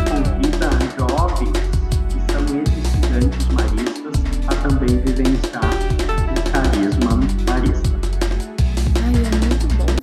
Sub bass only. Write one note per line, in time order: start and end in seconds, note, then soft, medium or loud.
0.00 0.24 E1 loud
0.25 0.70 E1 medium
0.71 0.80 B1 loud
1.18 1.72 F#1 loud
1.73 2.46 F#1 medium
2.66 3.20 B1 loud
3.22 3.67 B1 medium
3.68 3.76 F#1 loud
4.14 4.68 E1 loud
4.70 5.42 E1 medium
5.62 6.16 E1 loud
6.18 6.63 E1 medium
6.64 6.72 B1 loud
7.10 7.65 F#1 loud
7.66 8.39 F#1 medium
8.58 9.13 B1 loud
9.14 9.53 B1 medium
9.51 9.68 A1 loud
9.70 9.99 B1 medium